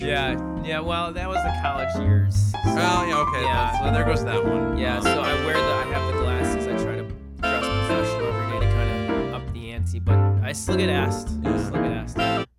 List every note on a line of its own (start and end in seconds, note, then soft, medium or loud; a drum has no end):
0.00 0.26 C2 medium
0.00 0.24 F#3 soft
0.00 0.24 A#3 soft
0.00 0.25 C4 soft
0.00 0.25 F4 medium
0.27 0.56 C#2 medium
0.27 1.42 F3 medium
0.27 1.42 C4 soft
0.27 1.43 D#4 medium
0.57 0.86 D#2 loud
0.86 1.04 F2 medium
1.05 muted upright bass stroke soft
1.16 1.45 C#2 medium
1.35 1.46 F5 medium
1.44 1.75 E2 medium
1.44 1.46 G5 medium
1.48 1.65 G#5 medium
1.65 1.76 F5 medium
1.75 2.04 F2 medium
1.75 1.89 E5 medium
1.94 2.12 G#3 soft
1.94 2.13 C4 soft
1.94 2.13 D4 medium
2.05 2.34 G2 medium
2.35 2.51 G#2 medium
2.52 2.65 G#5 medium
2.52 muted upright bass stroke soft
2.63 2.93 A2 loud
2.63 3.10 G3 medium
2.63 3.11 C4 soft
2.63 3.11 E4 medium
2.63 2.84 G5 medium
2.84 2.95 A5 medium
2.94 3.22 D2 loud
2.94 3.14 C6 medium
3.13 3.24 D6 loud
3.22 3.52 E2 loud
3.22 3.24 B5 medium
3.27 3.44 C6 medium
3.44 3.54 A#5 medium
3.53 3.83 E1 loud
3.53 3.73 A5 medium
3.74 3.84 G5 medium
3.83 4.12 G1 medium
3.83 4.30 A3 medium
3.83 4.30 A#3 medium
3.83 4.30 F4 medium
3.83 3.95 F5 medium
3.96 4.05 D5 medium
4.06 4.15 A#4 medium
4.13 4.42 A1 loud
4.13 4.33 G4 soft
4.33 4.71 A#4 medium
4.43 4.72 C2 medium
4.43 5.00 A3 medium
4.43 5.00 A#3 soft
4.43 5.01 D4 soft
4.43 5.01 E4 medium
4.73 5.02 D2 loud
5.02 5.31 F2 medium
5.02 5.19 G3 medium
5.02 5.20 C4 medium
5.02 5.13 C4 loud
5.02 5.20 E4 medium
5.02 5.20 F4 medium
5.02 5.13 G4 loud
5.02 5.13 A4 loud
5.02 5.20 A4 medium
5.02 5.13 F5 loud
5.23 5.50 C4 medium
5.23 5.50 G4 medium
5.23 5.50 A4 medium
5.23 5.50 D5 loud
5.32 5.61 E2 loud
5.54 5.80 A3 medium
5.54 5.80 E4 medium
5.54 5.80 G4 medium
5.54 5.80 C5 loud
5.62 5.79 G2 medium
5.80 5.93 G3 medium
5.80 5.93 C4 medium
5.80 5.93 E4 medium
5.80 5.93 A#4 medium
5.80 muted upright bass stroke soft
5.91 6.20 F2 loud
5.91 6.10 A3 medium
5.91 6.10 E4 medium
5.91 6.10 G4 medium
5.91 6.10 C5 loud
6.12 6.22 G3 medium
6.12 6.22 C4 medium
6.12 6.22 E4 medium
6.12 6.22 A4 medium
6.21 6.50 E2 medium
6.21 7.12 E3 medium
6.21 6.82 A#3 medium
6.21 6.82 D4 medium
6.21 7.12 G4 medium
6.40 6.50 G3 medium
6.40 6.50 A#3 medium
6.40 6.50 D4 medium
6.40 6.51 E4 medium
6.40 6.51 G4 medium
6.50 6.79 D2 medium
6.70 6.80 F3 medium
6.70 6.80 A3 medium
6.70 6.80 C#4 medium
6.70 6.81 E4 medium
6.70 6.81 G4 medium
6.80 7.09 A1 medium
7.09 7.38 C#2 medium
7.39 7.68 D2 medium
7.39 7.59 C4 loud
7.39 7.59 E4 loud
7.39 7.59 A4 loud
7.39 7.59 F5 loud
7.61 7.87 C4 loud
7.61 7.87 F4 medium
7.61 7.87 A4 loud
7.61 7.88 D5 loud
7.69 7.86 G1 loud
7.88 7.98 F3 medium
7.88 8.17 A3 medium
7.88 7.99 C4 medium
7.88 7.99 D4 medium
7.88 7.99 E4 medium
7.88 8.17 E4 medium
7.88 8.17 F4 medium
7.88 7.99 A4 medium
7.88 8.17 C5 loud
7.98 8.28 A1 medium
8.19 8.30 G3 medium
8.19 8.30 C4 medium
8.19 8.30 E4 medium
8.19 8.30 A#4 medium
8.28 8.57 G#1 loud
8.28 8.49 F3 medium
8.28 8.49 C4 medium
8.28 8.49 E4 medium
8.28 8.49 A4 medium
8.50 8.60 A3 medium
8.50 8.60 E4 medium
8.50 8.59 F4 medium
8.50 8.60 C5 medium
8.58 8.87 G1 medium
8.58 9.45 A#3 medium
8.58 9.15 F4 medium
8.58 9.45 G4 medium
8.58 9.45 D5 loud
8.88 9.17 D2 loud
9.08 9.18 G3 medium
9.08 9.18 C4 medium
9.08 9.18 D4 medium
9.08 9.18 E4 medium
9.08 9.19 A#4 medium
9.17 9.47 C2 medium
9.47 9.65 E2 loud
9.66 muted upright bass stroke soft
9.77 10.06 F2 medium
10.07 10.36 G2 loud
10.07 10.25 G3 medium
10.07 10.25 C4 medium
10.07 10.25 D4 medium
10.07 10.25 F4 medium
10.07 10.25 A4 medium
10.37 10.66 D2 medium
10.67 10.96 F#2 loud
10.67 10.97 F#3 medium
10.67 10.97 C4 medium
10.67 10.96 D4 medium
10.67 10.98 E4 medium
10.67 10.98 C5 medium
10.96 11.14 G2 medium
10.96 11.13 G3 medium
10.96 11.14 A#3 medium
10.96 11.14 D4 medium
10.96 11.14 F4 medium
10.96 11.14 A4 medium
11.15 muted upright bass stroke soft
11.26 11.55 D2 loud
11.45 11.55 E3 medium
11.45 11.55 A#3 medium
11.45 11.55 C4 medium
11.45 11.56 D#4 medium
11.45 11.56 G#4 medium
11.56 11.85 C2 medium
11.74 11.85 E3 medium
11.74 11.85 A#3 medium
11.74 11.85 C4 medium
11.74 11.85 D#4 medium
11.74 11.85 G#4 medium
11.86 12.15 A#1 loud
12.16 12.44 A1 medium
12.16 12.46 F3 medium
12.16 12.46 A3 medium
12.16 12.46 C4 medium
12.16 12.35 C4 loud
12.16 12.46 E4 medium
12.16 12.46 G4 medium
12.16 12.35 G4 loud
12.16 12.35 A4 loud
12.16 12.35 F5 loud
12.37 12.46 C4 medium
12.37 12.46 G4 medium
12.37 12.46 A4 medium
12.37 12.46 D5 loud